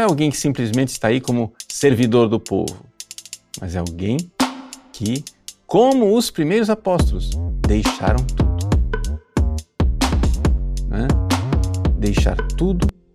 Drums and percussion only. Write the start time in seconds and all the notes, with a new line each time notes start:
0.09 closed hi-hat
0.41 closed hi-hat
0.74 closed hi-hat
0.95 closed hi-hat
1.28 closed hi-hat
1.60 closed hi-hat
1.70 closed hi-hat
1.81 closed hi-hat
2.03 closed hi-hat
2.46 closed hi-hat
2.68 closed hi-hat
3.00 closed hi-hat
3.11 closed hi-hat
3.18 closed hi-hat
3.25 closed hi-hat
3.33 closed hi-hat
3.54 closed hi-hat
3.87 closed hi-hat
4.19 closed hi-hat
4.40 snare, clap, closed hi-hat
4.73 closed hi-hat
5.06 closed hi-hat
5.16 closed hi-hat
5.27 closed hi-hat
5.48 closed hi-hat
5.92 closed hi-hat
6.99 kick, closed hi-hat
7.32 closed hi-hat
7.64 kick, closed hi-hat
7.86 snare, clap, closed hi-hat
8.07 kick
8.18 closed hi-hat
8.29 closed hi-hat
8.40 kick
8.61 closed hi-hat
8.72 kick, closed hi-hat
8.94 cross-stick
9.04 closed hi-hat
9.37 kick, closed hi-hat
9.58 closed hi-hat
9.80 kick
10.02 snare, clap, closed hi-hat
10.12 kick
10.23 kick, open hi-hat
10.34 closed hi-hat
10.45 kick, closed hi-hat
10.77 closed hi-hat
11.10 kick, closed hi-hat
11.31 snare, clap, closed hi-hat
11.53 kick
11.64 closed hi-hat
11.74 closed hi-hat
11.85 kick
12.06 closed hi-hat
12.17 kick, closed hi-hat
12.39 cross-stick
12.50 closed hi-hat
12.82 kick, closed hi-hat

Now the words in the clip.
é alguém que simplesmente está aí como servidor do povo, mas é alguém que, como os primeiros apóstolos, deixaram tudo. Né? Deixar tudo